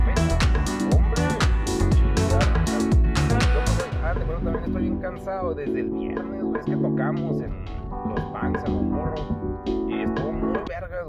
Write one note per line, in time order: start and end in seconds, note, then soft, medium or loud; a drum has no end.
0.00 0.12 E2 medium
0.00 0.30 G3 medium
0.00 0.30 B3 loud
0.00 0.29 D4 medium
0.00 0.28 F#4 medium
0.06 high conga medium
0.17 0.27 E2 loud
0.17 0.33 E4 medium
0.17 cross-stick medium
0.17 open hi-hat medium
0.17 tambourine loud
0.17 low conga medium
0.29 0.49 E1 medium
0.29 0.40 B3 medium
0.29 0.41 D4 medium
0.29 0.41 F#4 medium
0.29 closed hi-hat medium
0.29 tambourine medium
0.41 0.64 G3 medium
0.41 0.51 G3 medium
0.41 0.51 B3 medium
0.41 0.65 B3 medium
0.41 0.51 D4 medium
0.41 0.66 D4 loud
0.41 0.51 F#4 medium
0.41 0.67 F#4 loud
0.41 kick loud
0.41 clap loud
0.41 closed hi-hat medium
0.55 0.64 D2 medium
0.55 cross-stick medium
0.66 1.04 G3 medium
0.66 0.75 G3 medium
0.66 0.76 B3 medium
0.66 1.05 B3 medium
0.66 0.76 D4 medium
0.66 1.04 D4 medium
0.66 0.76 F#4 medium
0.66 1.02 F#4 medium
0.66 open hi-hat loud
0.66 tambourine medium
0.66 high conga medium
0.79 0.93 G3 medium
0.79 0.93 B3 medium
0.79 0.93 D4 medium
0.79 0.93 E4 medium
0.79 closed hi-hat medium
0.79 tambourine medium
0.92 1.02 E2 medium
0.92 kick loud
0.92 closed hi-hat medium
1.04 1.15 E2 soft
1.04 1.15 B3 soft
1.04 1.16 D4 medium
1.04 1.16 F#4 medium
1.04 low conga medium
1.16 1.27 E2 medium
1.16 1.29 G3 medium
1.16 1.30 B3 medium
1.16 1.33 D4 medium
1.16 1.29 D4 medium
1.16 1.28 F#4 medium
1.16 open hi-hat loud
1.16 tambourine medium
1.29 1.40 B3 soft
1.29 1.41 D4 soft
1.29 1.41 F#4 medium
1.29 closed hi-hat medium
1.29 tambourine soft
1.29 high conga medium
1.29 low conga medium
1.41 1.80 G3 medium
1.41 1.50 G3 medium
1.41 1.51 B3 medium
1.41 1.80 B3 medium
1.41 1.51 D4 medium
1.41 1.79 D4 medium
1.41 1.51 F#4 medium
1.41 1.78 F#4 loud
1.41 kick loud
1.41 clap loud
1.41 closed hi-hat medium
1.66 1.77 F#1 soft
1.66 2.38 A3 medium
1.66 2.39 C#4 medium
1.66 2.39 E4 medium
1.66 2.39 F#4 loud
1.66 open hi-hat loud
1.66 tambourine medium
1.79 2.12 F#1 medium
1.79 1.91 B3 medium
1.79 1.92 D4 medium
1.79 1.91 F#4 medium
1.79 closed hi-hat medium
1.79 tambourine medium
1.91 2.30 E3 medium
1.91 2.30 A3 medium
1.91 2.29 C#4 loud
1.91 2.28 F#4 loud
1.91 kick loud
1.91 closed hi-hat medium
2.05 high conga medium
2.17 2.27 F#2 loud
2.17 2.25 A3 medium
2.17 cross-stick medium
2.17 open hi-hat loud
2.17 tambourine loud
2.17 low conga medium
2.29 2.48 F#1 medium
2.29 2.37 A3 medium
2.29 2.41 A3 medium
2.29 2.41 C#4 medium
2.29 2.41 F#4 medium
2.29 closed hi-hat medium
2.29 tambourine medium
2.41 2.50 A3 loud
2.41 2.65 A3 medium
2.41 2.50 C#4 medium
2.41 2.66 C#4 medium
2.41 2.51 E4 medium
2.41 2.51 F#4 loud
2.41 2.67 F#4 medium
2.41 kick loud
2.41 clap loud
2.41 closed hi-hat medium
2.55 2.64 E2 loud
2.55 cross-stick medium
2.66 2.79 E3 medium
2.66 2.76 A3 medium
2.66 2.80 A3 medium
2.66 2.77 C#4 medium
2.66 2.79 C#4 medium
2.66 2.77 E4 medium
2.66 2.77 F#4 medium
2.66 2.78 F#4 medium
2.66 open hi-hat loud
2.66 tambourine medium
2.66 high conga medium
2.79 3.26 A3 medium
2.79 3.05 A3 soft
2.79 3.27 C#4 medium
2.79 3.04 C#4 medium
2.79 3.27 E4 medium
2.79 3.03 F#4 medium
2.79 3.27 F#4 loud
2.79 closed hi-hat medium
2.79 tambourine soft
2.92 kick loud
2.92 closed hi-hat medium
3.04 3.14 D2 soft
3.04 3.15 A3 soft
3.04 3.16 C#4 medium
3.04 3.16 F#4 medium
3.04 low conga medium
3.16 3.27 D2 medium
3.16 3.29 E3 medium
3.16 3.30 A3 medium
3.16 3.29 C#4 medium
3.16 3.28 F#4 medium
3.16 clap medium
3.16 open hi-hat loud
3.16 tambourine medium
3.29 3.39 A1 medium
3.29 3.38 A3 loud
3.29 3.40 A3 soft
3.29 3.67 B3 medium
3.29 3.38 C#4 medium
3.29 3.41 C#4 soft
3.29 3.38 E4 medium
3.29 3.41 F#4 medium
3.29 3.38 F#4 loud
3.29 closed hi-hat medium
3.29 tambourine medium
3.29 high conga medium
3.29 low conga medium
3.41 3.80 E3 medium
3.41 3.80 A3 medium
3.41 3.79 C#4 medium
3.41 3.78 F#4 medium
3.41 kick loud
3.41 clap loud
3.41 closed hi-hat medium
3.66 3.77 A1 loud
3.66 open hi-hat loud
3.66 tambourine loud
3.79 3.91 A3 medium
3.79 3.92 C#4 medium
3.79 3.91 F#4 medium
3.79 cross-stick medium
3.79 closed hi-hat medium
3.79 tambourine medium
3.91 4.40 G3 medium
3.91 4.41 B3 medium
3.91 4.42 D4 medium
3.91 4.43 F#4 medium
3.91 impact medium
4.16 cross-stick medium
4.16 open hi-hat medium
4.41 4.51 E2 medium
4.41 4.51 G3 medium
4.41 4.90 G3 medium
4.41 4.51 B3 medium
4.41 4.91 B3 medium
4.41 4.51 D4 medium
4.41 4.91 D4 medium
4.41 4.51 F#4 medium
4.41 4.93 F#4 medium
4.54 cross-stick medium
4.66 4.75 E2 medium
4.66 4.76 G3 medium
4.66 4.76 B3 medium
4.66 4.76 D4 medium
4.66 4.76 F#4 medium
4.66 open hi-hat loud
4.79 4.93 E2 medium
4.79 4.93 G3 medium
4.79 4.93 B3 medium
4.79 4.93 D4 medium
4.79 4.93 E4 medium
4.91 5.67 G3 medium
4.91 5.67 B3 medium
4.91 5.66 D4 medium
4.91 5.66 F#4 medium
5.16 open hi-hat medium
5.41 5.51 E2 medium
5.41 5.51 G3 medium
5.41 5.51 B3 medium
5.41 5.51 D4 medium
5.41 5.51 F#4 medium
5.66 6.38 A3 medium
5.66 5.91 B3 soft
5.66 6.39 C#4 medium
5.66 5.92 D4 soft
5.66 6.39 E4 medium
5.66 5.92 F#4 soft
5.66 6.39 F#4 medium
5.66 open hi-hat loud
5.91 6.41 E3 medium
5.91 6.41 A3 medium
5.91 6.42 C#4 medium
5.91 6.43 F#4 medium
6.17 cross-stick medium
6.17 open hi-hat loud
6.41 6.67 E3 medium
6.41 6.50 A3 medium
6.41 6.67 A3 medium
6.41 6.51 C#4 medium
6.41 6.66 C#4 medium
6.41 6.51 E4 medium
6.41 6.51 F#4 loud
6.41 6.64 F#4 medium
6.55 cross-stick medium
6.66 6.76 D3 medium
6.66 7.69 E3 medium
6.66 6.77 A3 medium
6.66 7.67 A3 medium
6.66 6.77 C#4 medium
6.66 7.66 C#4 medium
6.66 6.77 E4 medium
6.66 7.65 F#4 medium
6.66 6.77 F#4 medium
6.66 open hi-hat loud
6.79 7.26 D3 medium
6.79 7.27 A3 medium
6.79 7.27 C#4 medium
6.79 7.27 E4 medium
6.79 7.27 F#4 medium
7.17 open hi-hat loud
7.29 7.38 D3 medium
7.29 7.38 A3 medium
7.29 7.38 C#4 medium
7.29 7.38 E4 medium
7.29 7.38 F#4 medium
7.66 7.91 A3 soft
7.66 7.92 C#4 soft
7.66 7.91 F#4 medium
7.66 open hi-hat loud
7.91 8.40 G3 medium
7.91 8.41 B3 medium
7.91 8.41 D4 medium
7.91 8.43 F#4 medium
7.91 tambourine soft
8.05 tambourine soft
8.05 high conga medium
8.17 cross-stick medium
8.17 open hi-hat loud
8.17 tambourine medium
8.17 low conga medium
8.31 tambourine soft
8.41 8.51 E2 medium
8.41 8.89 G3 medium
8.41 8.51 G3 medium
8.41 8.51 B3 medium
8.41 8.91 B3 medium
8.41 8.51 D4 medium
8.41 8.92 D4 medium
8.41 8.51 F#4 medium
8.41 8.94 F#4 medium
8.41 tambourine soft
8.54 cross-stick medium
8.66 8.76 E2 medium
8.66 8.76 G3 medium
8.66 8.76 B3 medium
8.66 8.76 D4 medium
8.66 8.76 F#4 medium
8.66 open hi-hat loud
8.66 tambourine medium
8.66 high conga medium
8.79 8.93 E2 medium
8.79 8.93 G3 medium
8.79 8.93 B3 medium
8.79 8.93 D4 medium
8.79 8.93 E4 medium
8.79 tambourine soft
8.91 9.91 G3 medium
8.91 9.91 B3 medium
8.91 9.92 D4 medium
8.91 9.92 F#4 medium
8.91 tambourine soft
9.04 low conga medium
9.16 open hi-hat loud
9.16 tambourine medium
9.29 tambourine soft
9.29 high conga medium
9.29 low conga medium
9.41 9.51 E2 medium
9.41 9.51 G3 medium
9.41 9.51 B3 medium
9.41 9.51 D4 medium
9.41 9.51 F#4 medium
9.41 tambourine soft
9.66 10.39 A3 medium
9.66 10.39 C#4 medium
9.66 10.39 E4 medium
9.66 10.39 F#4 medium
9.66 open hi-hat loud
9.66 tambourine medium
9.81 tambourine soft
9.91 10.41 E3 medium
9.91 10.41 A3 medium
9.91 10.41 C#4 medium
9.91 10.43 F#4 medium
9.91 tambourine soft
10.06 tambourine soft
10.06 high conga loud
10.17 cross-stick medium
10.17 open hi-hat loud
10.17 tambourine medium
10.17 low conga medium
10.30 tambourine soft
10.41 10.66 E3 medium
10.41 10.51 A3 medium
10.41 10.67 A3 medium
10.41 10.51 C#4 medium
10.41 10.66 C#4 medium
10.41 10.51 E4 medium
10.41 10.51 F#4 loud
10.41 10.64 F#4 medium
10.41 tambourine soft
10.55 cross-stick medium